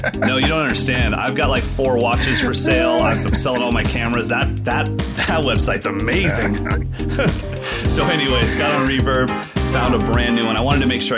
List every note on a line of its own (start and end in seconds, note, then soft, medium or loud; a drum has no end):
0.00 closed hi-hat soft
0.13 0.34 G#1 medium
0.13 0.51 G#3 medium
0.13 0.51 C4 medium
0.13 0.52 D#4 medium
0.13 0.52 G4 medium
0.13 closed hi-hat medium
0.29 closed hi-hat soft
0.42 kick loud
0.42 snare loud
0.42 clap medium
0.42 closed hi-hat medium
0.57 closed hi-hat soft
0.70 1.12 F1 medium
0.70 1.17 G#3 medium
0.70 1.17 C4 medium
0.70 1.17 D4 medium
0.70 1.17 G4 medium
0.70 closed hi-hat medium
0.86 closed hi-hat soft
0.99 kick loud
0.99 closed hi-hat loud
1.27 1.65 G#3 medium
1.27 1.65 C4 medium
1.27 1.65 D4 medium
1.27 1.66 G#4 medium
1.27 closed hi-hat medium
1.43 1.53 F1 medium
1.43 closed hi-hat soft
1.56 1.77 F1 medium
1.56 kick loud
1.56 snare loud
1.56 clap medium
1.56 closed hi-hat medium
1.72 closed hi-hat soft
1.84 2.06 G#1 medium
1.84 2.22 G#3 medium
1.84 2.22 C4 medium
1.84 2.23 D4 medium
1.84 2.23 G4 medium
1.84 closed hi-hat medium
2.00 closed hi-hat soft
2.13 2.34 F1 medium
2.13 kick loud
2.13 closed hi-hat loud
2.28 closed hi-hat soft
2.41 2.63 F1 medium
2.41 2.80 G#3 medium
2.41 2.80 C4 medium
2.41 2.80 D4 medium
2.41 2.80 G4 medium
2.41 closed hi-hat medium
2.57 closed hi-hat soft
2.70 kick loud
2.70 snare loud
2.70 clap medium
2.70 closed hi-hat medium
2.86 closed hi-hat soft
2.99 3.40 F1 medium
2.99 3.46 G#3 medium
2.99 3.46 C4 medium
2.99 3.46 D#4 medium
2.99 3.46 G4 medium
2.99 closed hi-hat medium
3.15 closed hi-hat soft
3.28 kick loud
3.28 closed hi-hat loud
3.55 3.94 G#3 medium
3.55 3.94 C4 medium
3.55 3.94 D#4 medium
3.55 3.94 G4 medium
3.55 closed hi-hat medium
3.71 3.81 F1 medium
3.71 closed hi-hat soft
3.85 4.05 F1 medium
3.85 kick loud
3.85 snare loud
3.85 clap medium
3.85 closed hi-hat medium
4.01 closed hi-hat soft
4.13 4.34 A#1 medium
4.13 4.51 G#3 medium
4.13 4.51 C4 medium
4.13 4.51 D#4 medium
4.13 4.52 F4 medium
4.13 closed hi-hat medium
4.29 closed hi-hat soft
4.42 4.63 G#1 medium
4.42 kick loud
4.42 closed hi-hat loud
4.57 closed hi-hat soft
4.70 4.91 G#1 medium
4.70 5.08 G#3 medium
4.70 5.08 C4 medium
4.70 5.09 D#4 medium
4.70 5.09 A#4 medium
4.70 closed hi-hat medium
4.86 closed hi-hat soft
4.99 kick loud
4.99 snare loud
4.99 clap medium
4.99 closed hi-hat medium
5.14 closed hi-hat soft
5.27 5.69 F1 loud
5.27 5.74 A#3 medium
5.27 5.74 D4 medium
5.27 5.74 D#4 medium
5.27 5.74 G4 medium
5.27 closed hi-hat medium
5.43 closed hi-hat soft
5.56 kick loud
5.56 closed hi-hat loud
5.71 closed hi-hat soft
5.84 6.23 A#3 medium
5.84 6.23 D4 medium
5.84 6.23 D#4 medium
5.84 6.23 A#4 medium
5.84 closed hi-hat medium
6.00 6.10 F1 medium
6.00 closed hi-hat soft
6.13 kick loud
6.13 snare loud
6.13 clap medium
6.13 closed hi-hat medium
6.29 closed hi-hat soft
6.42 6.63 G1 medium
6.42 6.80 A#3 medium
6.42 6.80 D4 medium
6.42 6.80 D#4 medium
6.42 6.80 G4 medium
6.42 closed hi-hat medium
6.57 closed hi-hat soft
6.71 6.91 F1 medium
6.71 kick loud
6.71 closed hi-hat medium
6.99 7.20 F1 medium
6.99 7.37 A#3 medium
6.99 7.37 D4 medium
6.99 7.37 D#4 medium
6.99 7.28 G4 medium
6.99 closed hi-hat medium
7.15 closed hi-hat soft
7.28 7.39 G1 medium
7.28 kick loud
7.28 snare loud
7.28 clap medium
7.28 closed hi-hat medium
7.43 7.53 F1 medium
7.43 7.56 G4 medium
7.43 7.56 D5 medium
7.56 7.71 G4 medium
7.56 7.71 C5 medium
7.56 closed hi-hat medium
7.72 7.81 G1 medium
7.72 7.99 F4 medium
7.72 7.99 A#4 medium
7.72 closed hi-hat soft
7.85 7.96 F1 loud
7.85 8.23 G#3 loud
7.85 8.23 C4 medium
7.85 8.23 D#4 medium
7.85 8.23 G4 loud
7.85 muted clean electric guitar stroke soft
7.85 kick loud
7.85 closed hi-hat loud
7.85 crash loud
7.99 8.12 D#3 medium
7.99 8.12 G#3 medium
7.99 8.11 A#3 medium
7.99 8.13 C4 medium
7.99 8.14 G4 medium
7.99 8.11 G4 medium
7.99 8.11 A#4 medium
8.13 8.28 D#3 medium
8.13 8.28 G#3 medium
8.13 8.28 C4 medium
8.13 8.27 G4 medium
8.13 closed hi-hat medium
8.28 8.38 C2 medium
8.28 8.40 G#3 medium
8.28 8.40 G4 medium
8.28 8.40 C5 medium
8.28 muted clean electric guitar stroke medium
8.28 closed hi-hat medium
8.42 8.63 F2 medium
8.42 8.80 G#3 medium
8.42 8.80 C4 medium
8.42 8.80 D#4 medium
8.42 8.80 G4 loud
8.42 muted clean electric guitar stroke soft
8.42 kick loud
8.42 snare loud
8.42 clap loud
8.42 closed hi-hat medium
8.57 8.68 D#3 medium
8.57 8.68 C4 medium
8.57 8.68 G#4 medium
8.57 muted clean electric guitar stroke soft
8.57 closed hi-hat soft
8.70 8.83 G#3 medium
8.70 8.83 G4 medium
8.70 8.83 C5 loud
8.70 closed hi-hat medium
8.86 8.95 D#2 medium
8.86 muted clean electric guitar stroke soft
8.86 closed hi-hat medium
8.99 9.20 A#1 loud
8.99 9.37 G#3 loud
8.99 9.37 C4 medium
8.99 9.37 D#4 medium
8.99 9.37 G4 loud
8.99 kick loud
8.99 closed hi-hat loud
9.14 muted clean electric guitar stroke medium
9.14 closed hi-hat soft
9.27 9.46 D#3 medium
9.27 9.40 D#3 medium
9.27 9.43 G#3 medium
9.27 9.40 C4 medium
9.27 9.42 C4 medium
9.27 9.40 G#4 loud
9.27 9.42 G#4 loud
9.27 closed hi-hat medium
9.43 muted clean electric guitar stroke soft
9.43 closed hi-hat medium
9.56 9.86 C2 loud
9.56 9.74 D#3 medium
9.56 9.83 G#3 medium
9.56 9.71 G#3 medium
9.56 9.84 C4 medium
9.56 9.71 C4 loud
9.56 9.85 D#4 medium
9.56 9.84 G4 loud
9.56 9.70 G4 loud
9.56 kick loud
9.56 snare loud
9.56 clap medium
9.56 closed hi-hat loud
9.71 9.95 G#3 loud
9.71 9.95 G4 loud
9.71 9.95 C5 loud
9.71 muted clean electric guitar stroke soft
9.71 closed hi-hat soft
9.85 10.16 F1 loud
9.85 10.54 G#3 loud
9.85 10.54 C4 medium
9.85 10.54 D4 medium
9.85 10.55 G4 loud
9.85 muted clean electric guitar stroke soft
9.85 open hi-hat medium
10.00 10.12 G#3 medium
10.00 10.13 C4 medium
10.00 10.13 D4 medium
10.00 10.13 G4 medium
10.00 closed hi-hat medium
10.13 muted clean electric guitar stroke soft
10.13 kick loud
10.13 closed hi-hat loud
10.28 10.41 G#3 medium
10.28 10.41 C4 medium
10.28 10.42 D4 medium
10.28 10.43 G4 medium
10.42 10.57 G#3 medium
10.42 10.57 C4 medium
10.42 10.57 D4 medium
10.42 10.56 G4 medium
10.42 closed hi-hat medium
10.57 10.67 F1 medium
10.57 muted clean electric guitar stroke soft
10.57 closed hi-hat medium
10.70 10.91 F2 medium
10.70 11.08 G#3 loud
10.70 11.08 C4 medium
10.70 11.09 D4 medium
10.70 11.09 G4 loud
10.70 muted clean electric guitar stroke soft
10.70 kick loud
10.70 snare loud
10.70 clap loud
10.70 closed hi-hat medium
10.85 muted clean electric guitar stroke soft
10.85 closed hi-hat soft
11.00 closed hi-hat medium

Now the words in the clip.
No, you don't understand. I've got like four watches for sale. I'm selling all my cameras. That that that website's amazing. so, anyways, got on Reverb, found a brand new one. I wanted to make sure